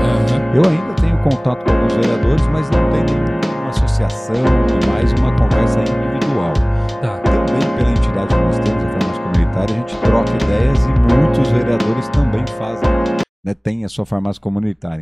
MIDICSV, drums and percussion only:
0, 0, Header, 1, 2, 480
1, 0, Start_track
1, 0, Key_signature, -5, "minor"
1, 0, Tempo, 697674
1, 1874, Time_signature, 4, 2, 24, 8
1, 9105, End_track
2, 0, Start_track
2, 0, Title_t, "Drums"
2, 198, Note_on_c, 9, 42, 86
2, 267, Note_off_c, 9, 42, 0
2, 440, Note_on_c, 9, 42, 91
2, 441, Note_on_c, 9, 38, 111
2, 442, Note_on_c, 9, 40, 89
2, 508, Note_off_c, 9, 42, 0
2, 509, Note_off_c, 9, 38, 0
2, 511, Note_off_c, 9, 40, 0
2, 671, Note_on_c, 9, 42, 83
2, 674, Note_on_c, 9, 36, 98
2, 740, Note_off_c, 9, 42, 0
2, 743, Note_off_c, 9, 36, 0
2, 901, Note_on_c, 9, 42, 85
2, 970, Note_off_c, 9, 42, 0
2, 1156, Note_on_c, 9, 36, 94
2, 1157, Note_on_c, 9, 42, 76
2, 1225, Note_off_c, 9, 36, 0
2, 1226, Note_off_c, 9, 42, 0
2, 1305, Note_on_c, 9, 42, 58
2, 1374, Note_off_c, 9, 42, 0
2, 1395, Note_on_c, 9, 42, 88
2, 1406, Note_on_c, 9, 38, 107
2, 1407, Note_on_c, 9, 40, 83
2, 1464, Note_off_c, 9, 42, 0
2, 1475, Note_off_c, 9, 38, 0
2, 1476, Note_off_c, 9, 40, 0
2, 1535, Note_on_c, 9, 36, 74
2, 1604, Note_off_c, 9, 36, 0
2, 1636, Note_on_c, 9, 36, 82
2, 1639, Note_on_c, 9, 42, 74
2, 1705, Note_off_c, 9, 36, 0
2, 1708, Note_off_c, 9, 42, 0
2, 1873, Note_on_c, 9, 36, 102
2, 1875, Note_on_c, 9, 42, 90
2, 1942, Note_off_c, 9, 36, 0
2, 1944, Note_off_c, 9, 42, 0
2, 2118, Note_on_c, 9, 42, 83
2, 2186, Note_off_c, 9, 42, 0
2, 2357, Note_on_c, 9, 42, 94
2, 2358, Note_on_c, 9, 38, 111
2, 2359, Note_on_c, 9, 40, 91
2, 2426, Note_off_c, 9, 42, 0
2, 2427, Note_off_c, 9, 38, 0
2, 2428, Note_off_c, 9, 40, 0
2, 2589, Note_on_c, 9, 42, 86
2, 2593, Note_on_c, 9, 36, 100
2, 2658, Note_off_c, 9, 42, 0
2, 2662, Note_off_c, 9, 36, 0
2, 2819, Note_on_c, 9, 42, 85
2, 2888, Note_off_c, 9, 42, 0
2, 2988, Note_on_c, 9, 38, 34
2, 3057, Note_off_c, 9, 38, 0
2, 3075, Note_on_c, 9, 36, 95
2, 3075, Note_on_c, 9, 42, 74
2, 3143, Note_off_c, 9, 36, 0
2, 3143, Note_off_c, 9, 42, 0
2, 3223, Note_on_c, 9, 42, 56
2, 3292, Note_off_c, 9, 42, 0
2, 3313, Note_on_c, 9, 42, 91
2, 3324, Note_on_c, 9, 38, 108
2, 3325, Note_on_c, 9, 40, 90
2, 3381, Note_off_c, 9, 42, 0
2, 3393, Note_off_c, 9, 38, 0
2, 3394, Note_off_c, 9, 40, 0
2, 3454, Note_on_c, 9, 36, 78
2, 3522, Note_off_c, 9, 36, 0
2, 3554, Note_on_c, 9, 36, 84
2, 3556, Note_on_c, 9, 42, 77
2, 3623, Note_off_c, 9, 36, 0
2, 3625, Note_off_c, 9, 42, 0
2, 3701, Note_on_c, 9, 36, 98
2, 3770, Note_off_c, 9, 36, 0
2, 3792, Note_on_c, 9, 36, 104
2, 3793, Note_on_c, 9, 42, 93
2, 3860, Note_off_c, 9, 36, 0
2, 3861, Note_off_c, 9, 42, 0
2, 4034, Note_on_c, 9, 42, 83
2, 4103, Note_off_c, 9, 42, 0
2, 4276, Note_on_c, 9, 42, 94
2, 4277, Note_on_c, 9, 38, 112
2, 4278, Note_on_c, 9, 40, 87
2, 4345, Note_off_c, 9, 42, 0
2, 4346, Note_off_c, 9, 38, 0
2, 4347, Note_off_c, 9, 40, 0
2, 4508, Note_on_c, 9, 42, 81
2, 4512, Note_on_c, 9, 36, 98
2, 4577, Note_off_c, 9, 42, 0
2, 4581, Note_off_c, 9, 36, 0
2, 4740, Note_on_c, 9, 42, 83
2, 4809, Note_off_c, 9, 42, 0
2, 4995, Note_on_c, 9, 36, 95
2, 4995, Note_on_c, 9, 42, 76
2, 5063, Note_off_c, 9, 36, 0
2, 5063, Note_off_c, 9, 42, 0
2, 5144, Note_on_c, 9, 42, 58
2, 5213, Note_off_c, 9, 42, 0
2, 5233, Note_on_c, 9, 42, 91
2, 5244, Note_on_c, 9, 38, 110
2, 5246, Note_on_c, 9, 40, 86
2, 5302, Note_off_c, 9, 42, 0
2, 5313, Note_off_c, 9, 38, 0
2, 5314, Note_off_c, 9, 40, 0
2, 5374, Note_on_c, 9, 36, 78
2, 5443, Note_off_c, 9, 36, 0
2, 5475, Note_on_c, 9, 36, 84
2, 5476, Note_on_c, 9, 42, 78
2, 5544, Note_off_c, 9, 36, 0
2, 5545, Note_off_c, 9, 42, 0
2, 5713, Note_on_c, 9, 36, 103
2, 5714, Note_on_c, 9, 42, 91
2, 5781, Note_off_c, 9, 36, 0
2, 5783, Note_off_c, 9, 42, 0
2, 5956, Note_on_c, 9, 42, 84
2, 6025, Note_off_c, 9, 42, 0
2, 6198, Note_on_c, 9, 38, 114
2, 6198, Note_on_c, 9, 42, 95
2, 6200, Note_on_c, 9, 40, 92
2, 6266, Note_off_c, 9, 42, 0
2, 6267, Note_off_c, 9, 38, 0
2, 6268, Note_off_c, 9, 40, 0
2, 6429, Note_on_c, 9, 42, 81
2, 6433, Note_on_c, 9, 36, 97
2, 6497, Note_off_c, 9, 42, 0
2, 6501, Note_off_c, 9, 36, 0
2, 6661, Note_on_c, 9, 42, 88
2, 6729, Note_off_c, 9, 42, 0
2, 6828, Note_on_c, 9, 38, 34
2, 6897, Note_off_c, 9, 38, 0
2, 6915, Note_on_c, 9, 36, 92
2, 6915, Note_on_c, 9, 42, 73
2, 6984, Note_off_c, 9, 36, 0
2, 6984, Note_off_c, 9, 42, 0
2, 7064, Note_on_c, 9, 42, 59
2, 7133, Note_off_c, 9, 42, 0
2, 7153, Note_on_c, 9, 42, 94
2, 7165, Note_on_c, 9, 38, 109
2, 7166, Note_on_c, 9, 40, 88
2, 7222, Note_off_c, 9, 42, 0
2, 7233, Note_off_c, 9, 38, 0
2, 7235, Note_off_c, 9, 40, 0
2, 7294, Note_on_c, 9, 36, 73
2, 7363, Note_off_c, 9, 36, 0
2, 7395, Note_on_c, 9, 36, 83
2, 7398, Note_on_c, 9, 42, 75
2, 7464, Note_off_c, 9, 36, 0
2, 7467, Note_off_c, 9, 42, 0
2, 7542, Note_on_c, 9, 36, 95
2, 7611, Note_off_c, 9, 36, 0
2, 7633, Note_on_c, 9, 36, 102
2, 7634, Note_on_c, 9, 42, 94
2, 7701, Note_off_c, 9, 36, 0
2, 7703, Note_off_c, 9, 42, 0
2, 7876, Note_on_c, 9, 42, 83
2, 7945, Note_off_c, 9, 42, 0
2, 8119, Note_on_c, 9, 42, 93
2, 8120, Note_on_c, 9, 38, 113
2, 8121, Note_on_c, 9, 40, 91
2, 8187, Note_off_c, 9, 42, 0
2, 8188, Note_off_c, 9, 38, 0
2, 8189, Note_off_c, 9, 40, 0
2, 8349, Note_on_c, 9, 42, 82
2, 8353, Note_on_c, 9, 36, 96
2, 8418, Note_off_c, 9, 42, 0
2, 8422, Note_off_c, 9, 36, 0
2, 8580, Note_on_c, 9, 42, 88
2, 8649, Note_off_c, 9, 42, 0
2, 8835, Note_on_c, 9, 36, 97
2, 8837, Note_on_c, 9, 42, 75
2, 8904, Note_off_c, 9, 36, 0
2, 8906, Note_off_c, 9, 42, 0
2, 8985, Note_on_c, 9, 42, 57
2, 9053, Note_off_c, 9, 42, 0
2, 9073, Note_on_c, 9, 42, 93
2, 9105, Note_off_c, 9, 42, 0
2, 9105, End_track
0, 0, End_of_file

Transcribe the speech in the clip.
Aham. Eu ainda tenho contato com alguns vereadores, mas não tem nenhuma associação, é mais uma conversa individual. Tá. Também pela entidade que nós temos, a farmácia comunitária, a gente troca ideias e muitos vereadores também fazem, né, tem a sua farmácia comunitária.